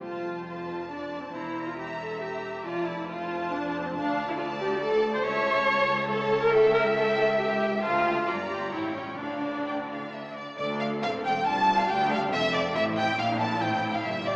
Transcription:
0.01 F1 F2 F4 C5 A5
0.46 F4 A5
0.89 D4 D5
1.23 C4
1.33 E1 E2 E4 C5 A#5
1.67 F4
1.77 G4 E5 A#5
2.00 A4
2.22 G4 A#5
2.65 F1 F2 F4 D5 A5
2.88 E4
3.10 F4 C5 A5
3.53 D4
3.86 C4
3.96 D2 D4 F5 A5
4.29 E4
4.38 F4 D5 A5
4.60 G4
4.81 A4 A5
5.14 C5
5.24 C#2 C#5 E5 A5
5.67 A4
6.09 A4 C#5 A5
6.43 A#4
6.53 A4 E5 G5
6.74 A#4
6.96 A4 G5
7.18 A4
7.40 G4 G5
7.84 D2 F4 F5 A5
8.28 G1 G2 F4 D5 A#5
8.51 G4
8.73 A1 A2 E4 C#5 G5
8.96 C#4
9.19 D2 D3 D4 D5 F5
9.66 G5
9.90 F5
10.13 E5
10.36 D5
10.58 D2 D4 A4 D5
10.80 F5
11.02 E1 E2 C4 F5
11.24 G5
11.46 C2 D4 F4 A5
11.79 F5
11.89 D2 D4 G4 G5
12.12 F5
12.33 F1 F2 C4 A4 E5
12.54 D5
12.75 A1 A2 C4 E4 E5
12.97 G5
13.18 A#1 A#2 D4 F5
13.39 A5
13.61 A1 A2 C4 G5
13.93 F5
14.04 G1 G2 A#3 E5
14.27 D5

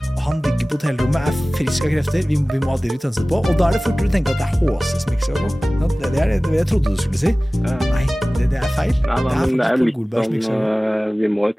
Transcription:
Already playing: C2 D#5
0.03 shaker
0.17 shaker
0.32 D#5
0.44 A#1 C5 D5, cross-stick, shaker
0.58 shaker
0.71 cross-stick, shaker
0.86 D5
0.98 G1 D#3 A#3 C4 G4 C5 D#5, cross-stick, shaker
1.13 shaker
1.26 F1 D#3 A3 C4 F4 A4, shaker
1.53 C5, shaker
1.67 F1 D#3 A3 C4 F4 D#5, cross-stick, shaker
1.80 C5, shaker
2.08 G1 D5, cross-stick, shaker
2.21 shaker
2.35 shaker
2.50 D#5
2.62 F1 C5, cross-stick, shaker
2.77 shaker
2.89 A4, shaker
3.17 F1 D#3 A3 C4 F4, cross-stick, shaker
3.31 shaker
3.44 G1 F3 A#3 D4 G4 D5, kick, shaker
3.71 A#4 F5, shaker
3.85 F1 F3 A#3 D4 G4 D5, cross-stick, shaker
3.99 A#4, kick, shaker
4.26 G1 C5 F5, cross-stick, shaker
4.40 shaker
4.53 kick, shaker
4.68 D5
4.81 F1 A#4 D5, cross-stick, shaker
4.95 shaker
5.08 kick, cross-stick, shaker
5.22 C5
5.35 F1 F3 A#3 D4 G4 C5 D5, cross-stick, shaker
5.49 shaker
5.62 G1 F3 A#3 D4 G4 A#4, kick, shaker
5.89 A#4, shaker
6.04 F1 F3 A#3 D4 G4 D5, cross-stick, shaker
6.17 A#4, kick, shaker
6.44 G1 C5, cross-stick, shaker
6.58 shaker
6.71 kick, shaker
6.86 D5
6.99 F1 A#4, cross-stick, shaker
7.13 shaker
7.26 G4, kick, shaker
7.53 A#1 F3 A#3 D4 G4, shaker
7.67 shaker
7.80 C2 D#3 A#3 C4 G4 D5, kick, shaker
8.08 A#4 D#5, shaker
8.22 A#1 D#3 A#3 C4 G4 D5, cross-stick, shaker
8.35 A#4, kick, shaker
8.62 C2 C5 D#5, cross-stick, shaker
8.76 shaker
8.89 kick, shaker
9.04 D5
9.17 A#1 A#4 C5, cross-stick, shaker
9.31 shaker
9.44 kick, cross-stick, shaker

